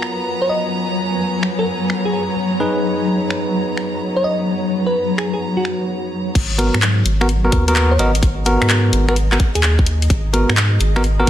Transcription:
Already playing: F#3 B3 F4 F#4 A#4 C#5 G#5 A#5
0.02 finger snap
0.42 C#5
0.49 D#5
1.43 finger snap
1.59 A#4
1.90 finger snap
2.05 G#4
2.13 G#4
2.60 D#4 G#4 B4
3.30 finger snap
3.77 finger snap
4.16 C#5
4.24 D#5
4.86 B4
5.18 G#4, finger snap
5.33 G#4
5.57 F#4
5.65 finger snap
6.35 G#1 G#4, kick, closed hi-hat, crash
6.54 D#5
6.59 B3 F#4 A#4, closed hi-hat
6.74 G#2, finger snap
6.82 A#5, clap, closed hi-hat
7.05 G#1, closed hi-hat
7.21 B3 F#4 A#4, finger snap
7.29 closed hi-hat
7.45 B3 F#4 A#4
7.52 D#2, kick, closed hi-hat
7.68 B3 F#4 A#4, closed hi-hat
7.76 B3 F#4 A#4, clap, closed hi-hat
7.91 C#5
7.99 G#1 B3 F#4 A#4 D#5, closed hi-hat
8.15 closed hi-hat
8.23 kick, closed hi-hat
8.46 B3 F#4 A#4, closed hi-hat
8.62 G#2, finger snap, closed hi-hat
8.70 clap, closed hi-hat
8.93 G#1, closed hi-hat
9.08 B3 F#4 A#4 B4, finger snap
9.16 closed hi-hat
9.32 B3 F#4 A#4, clap
9.40 kick, closed hi-hat
9.55 D#2 G#4, closed hi-hat
9.63 clap, closed hi-hat
9.79 kick
9.86 closed hi-hat
10.02 closed hi-hat
10.10 G#1, kick, closed hi-hat
10.14 B5
10.33 B3 F#4 A#4, closed hi-hat
10.49 G#2, finger snap
10.57 clap, closed hi-hat
10.80 G#1, closed hi-hat
10.96 B3 F#4 A#4, finger snap
11.04 closed hi-hat
11.20 B3 F#4 A#4

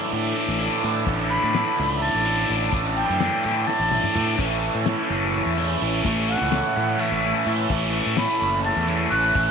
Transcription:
Already playing: A2 D3 E3 A3 D4 E4 A4 E5
0.12 A2 A3 D4 E4, ride
0.36 ride
0.48 A1
0.58 A3 D4 E4, ride
0.83 A2 D3 A3 D4 E4, snare, ride
1.06 A1 A2 D3 A3 D4 E4, kick, ride
1.30 B5, ride
1.43 A2
1.54 A2 D3 A3 D4 E4, snare, ride
1.78 C#2 A3 D4 E4, ride
2.02 A5, ride
2.15 A1
2.24 A3 D4 E4, ride
2.49 A1 D3 A3 D4 E4, ride
2.73 A1 A2 D3 A3 D4 E4, kick, ride
2.96 G5, ride
3.10 F#2
3.19 A2 D3 A3 D4 E4, snare, ride
3.43 A2 A3 D4 E4, ride
3.67 A5, snare
3.79 A1
3.91 A3 D4 E4, high tom
4.04 mid tom
4.14 A2 D3 A3 D4 E4, mid tom
4.37 A1 A2 E3 A3 C#4 E4 A4 E5, kick, crash
4.62 ride
4.75 A2
4.85 A2 E3 A3 C#4 E4, snare, ride
5.09 F#1 A3 C#4 E4, snare, ride
5.34 ride
5.46 E2
5.57 A3 C#4 E4, snare, ride
5.81 A1 E3 A3 C#4 E4, ride
6.04 A1 A2 E3 A3 C#4 E4, kick, ride
6.28 F#5, ride
6.41 C#2
6.51 A2 E3 A3 C#4 E4, snare, ride
6.75 A2 A3 C#4 E4, ride
6.99 E5, ride
7.12 A1
7.22 A3 C#4 E4, ride
7.46 A2 E3 A3 C#4 E4, ride
7.70 A1 A2 E3 A3 C#4 E4, kick, ride
7.93 ride
8.06 A2
8.17 A2 E3 A3 C#4 E4 B5, snare, ride
8.41 F#1 C#4 E4, ride
8.45 A3
8.64 A5, ride
8.76 E2
8.88 A3 C#4 E4, ride
9.11 A1 E3 A3 C#4 F#6, ride
9.15 E4
9.35 A1 A2 E3 A3 C#4 E4, kick, ride

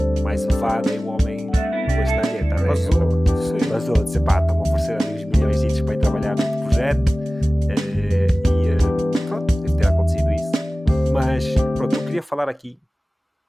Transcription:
Already playing: D2 G3 C4 D4 A4 C5
0.00 closed hi-hat
0.16 closed hi-hat
0.48 G3 C4 D4, kick, closed hi-hat
0.52 A4
0.68 muted fingered electric bass stroke, closed hi-hat
0.84 snare, closed hi-hat
0.88 D5
1.19 kick, closed hi-hat
1.38 closed hi-hat
1.48 F#5
1.53 A3 D4 E5, kick, closed hi-hat
1.72 B3 E4
1.87 C2 D4 G4, closed hi-hat
2.07 E4 A4, closed hi-hat
2.23 D5, snare, closed hi-hat
2.41 D2
2.57 F2 B4, closed hi-hat
2.76 closed hi-hat
2.90 E2 E3 B3 D4 G4, kick, closed hi-hat
3.11 closed hi-hat
3.26 E3 B3 D4 G4, kick, closed hi-hat
3.45 muted fingered electric bass stroke, closed hi-hat
3.59 snare, closed hi-hat
3.65 D5
3.80 closed hi-hat
3.95 muted fingered electric bass stroke, kick, closed hi-hat
4.14 D2, closed hi-hat
4.29 E2, kick, closed hi-hat
4.34 E5
4.49 closed hi-hat
4.65 D2, closed hi-hat
4.84 closed hi-hat
5.00 D5, snare, closed hi-hat
5.18 closed hi-hat
5.28 D3 D5
5.33 D2 A3 C4 F#4 C5, kick, closed hi-hat
5.42 G4
5.53 closed hi-hat
5.69 closed hi-hat
5.87 closed hi-hat
6.03 D3 A3 C4 G4, kick, closed hi-hat
6.22 muted fingered electric bass stroke, closed hi-hat
6.37 E5, snare, closed hi-hat
6.58 closed hi-hat
6.71 D5, muted fingered electric bass stroke, kick, closed hi-hat
6.91 C2, closed hi-hat
7.07 kick, closed hi-hat
7.26 closed hi-hat
7.41 D2, closed hi-hat
7.62 closed hi-hat
7.77 snare, closed hi-hat
7.94 G1
8.10 F2 B4, closed hi-hat
8.29 kick, closed hi-hat
8.44 E2 E3 B3 D4 G4, kick, closed hi-hat
8.64 closed hi-hat
8.79 E3 B3 D4, kick, closed hi-hat
8.83 G4
8.98 muted fingered electric bass stroke, closed hi-hat
9.13 D5, snare, closed hi-hat
9.49 muted fingered electric bass stroke, kick, closed hi-hat
9.67 D2, closed hi-hat
9.83 E2 E5, kick, closed hi-hat
10.17 D2, closed hi-hat
10.38 closed hi-hat
10.53 D5, snare, closed hi-hat
10.86 D2 D3 A3 C4 G4, kick, open hi-hat
10.90 C5
11.06 closed hi-hat
11.22 closed hi-hat
11.41 closed hi-hat
11.55 D3 A3 C4 G4, kick, closed hi-hat
11.75 muted fingered electric bass stroke, closed hi-hat
11.90 D5, snare, closed hi-hat
12.11 closed hi-hat

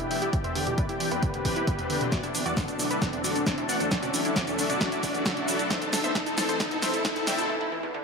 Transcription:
Already playing: riser
0.10 E3 B3 D4 G4 E5 G5, open hi-hat
0.22 E4 G4, closed hi-hat
0.33 E3 C4 D4 G4, kick, closed hi-hat
0.44 E2 C5 E5, closed hi-hat
0.55 D3 G4, open hi-hat
0.67 B2 E3 C4 D4 G4, closed hi-hat
0.78 E3 B4 D5, kick, closed hi-hat
0.89 E3 C4 D4 E4 G4, closed hi-hat
1.00 E3 G4, open hi-hat
1.11 E2 E3 C4 D4 G4 B4, closed hi-hat
1.23 D3, kick, closed hi-hat
1.34 B2, closed hi-hat
1.45 E3 C4 D4 G4, kick, open hi-hat
1.56 E4, closed hi-hat
1.67 E3 C4 D4 G4, kick, closed hi-hat
1.79 E2, closed hi-hat
1.90 D3 E3 C4 D4 G4, open hi-hat
2.01 B2, closed hi-hat
2.12 E3 F#3 A3 D4 F#4 A4 D5, kick, snare, closed hi-hat, shaker
2.23 D4 E4, closed hi-hat, shaker
2.34 E3 D4, open hi-hat, shaker
2.46 E2 F#3 A3 D4 F#4 A4 D5, closed hi-hat, shaker
2.57 D3 D4, kick, snare, closed hi-hat, shaker
2.68 B2 F#3 A3 D4 A4, closed hi-hat, shaker
2.79 E3 D4, open hi-hat, shaker
2.90 F#3 A3 D4 E4 A4 B4, closed hi-hat, shaker
3.02 E3 D4, kick, snare, closed hi-hat, shaker
3.13 E2 D4, closed hi-hat
3.24 D3 F#3 A3 D4 F#4 A4 D5, open hi-hat, shaker
3.35 B2 D4, closed hi-hat, shaker
3.47 E3 F#3 A3 D4 A4, kick, snare, closed hi-hat, shaker
3.58 D4 E4, closed hi-hat
3.69 E3 F#3 A3 D4 A4 D5 F#5, open hi-hat, shaker
3.80 E2 D4, closed hi-hat, shaker
3.91 D3 F#3 A3 D4 E4 A4, kick, snare, closed hi-hat, shaker
4.02 B2 F#4 D5, closed hi-hat, shaker
4.14 E3 D4, open hi-hat, shaker
4.25 F#3 A3 D4 E4 A4, closed hi-hat, shaker
4.36 E3 F#4 D5, kick, snare, closed hi-hat, shaker
4.47 E2 F#3 A3 D4 E4 A4, closed hi-hat, shaker
4.58 D3 D4, open hi-hat, shaker
4.69 B2 F#3 A3 E4 F#4 A4 D5, closed hi-hat, shaker
4.81 E3, kick, snare, closed hi-hat, shaker
4.92 E4, closed hi-hat, shaker
5.03 E3 F#3 A3 E4 A4, kick, open hi-hat, shaker
5.14 E2, closed hi-hat, shaker
5.25 D3 F#3 A3 E4 A4, kick, snare, closed hi-hat, shaker
5.37 B2, closed hi-hat
5.48 E3 F#3 A3 E4 A4, open hi-hat, shaker
5.59 E4, closed hi-hat, shaker
5.70 E3 A3 C4 A4 C5 E5, kick, snare, closed hi-hat, shaker
5.82 E2 A4, closed hi-hat, shaker
5.93 D3 A4, snare, open hi-hat, shaker
6.04 B2 E3 A3 C4 A4 C5 E5, closed hi-hat, shaker
6.15 E3 A4, kick, snare, closed hi-hat, shaker
6.26 E3 A3 C4 E4 A4, closed hi-hat, shaker
6.37 E3 A4, snare, open hi-hat, shaker
6.49 E2 E3 A3 C4 A4 C5, closed hi-hat, shaker
6.60 D3 A4, kick, snare, closed hi-hat, shaker
6.71 B2 A4, closed hi-hat
6.82 E3 A3 C4 A4 C5 E5, snare, open hi-hat, shaker
6.94 E4 A4, closed hi-hat, shaker
7.05 E3 A3 C4 A4, kick, snare, closed hi-hat, shaker
7.16 E2 A4, closed hi-hat
7.27 D3 E3 A3 C4 A4 E5 G5, snare, open hi-hat, shaker
7.38 B2 A4, closed hi-hat, shaker
7.50 E3
7.61 E4
7.72 E3
7.83 E2
7.94 D3

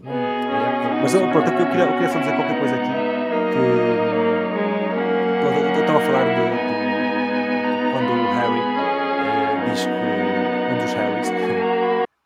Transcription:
0.09 B2 B3 G#4 D#5
0.50 C#4
0.91 D#4 F#4
1.31 C#4 E5
1.72 F#4 F#5
2.12 E4
2.51 G#2 B3 D#4
2.92 B3 E5
3.32 F#2 A#3 D#4 D#5
4.11 A#3 C#5
4.54 G#3
4.96 A#3 C#4 F#5
5.37 C#4
5.75 D#4
6.14 E4
6.53 G#2 B3 D#4 G#5
7.28 D#4
7.64 A#5
8.00 G#2 F4 B5
8.39 G#4
8.78 F2 C#4 D#5
9.18 F5
9.59 F#2 B3 D#4 F#5
11.22 F#2 A#3 F#4
11.42 G#5
11.61 A#5
11.82 B5
12.02 A#5

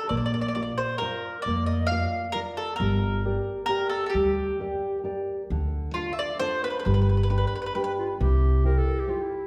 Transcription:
0.09 A#1 A#3 D5
0.17 D5
0.26 D5
0.34 D5
0.41 D5
0.48 D5
0.55 F4 A#4 D5
0.63 D5
0.78 C5
0.98 F4 A#4
1.03 D5
1.42 F2 D5
1.47 A#3
1.66 D#5
1.87 F5
1.91 F4 A#4 D5
2.32 F4 A#4 D5
2.57 A4
2.76 A#4
2.80 G1 G3
3.25 G4 A#4 D5
3.66 G4 A#4 D5
3.90 A4
4.06 G4 A4
4.14 D2 G3
4.60 G4 A#4 D5
5.04 G4 A#4 D5
5.50 D2 D3
5.94 D4 F4 A4
6.13 E5
6.19 D5
6.40 D4 F4 A4 C5
6.64 B4
6.70 B4
6.79 B4
6.85 G1 G3 B4
6.94 B4
7.02 B4
7.09 B4
7.17 B4
7.23 B4
7.30 D4 G4 B4
7.38 B4
7.47 B4
7.56 B4
7.62 B4
7.66 B4
7.75 D4 G4 B4
7.84 B4
7.99 F4
8.20 C2 C3 G4
8.64 E4 G4 A#4 C5
8.78 A4
9.00 G4
9.07 E4 F4 G4 C5
9.22 E4

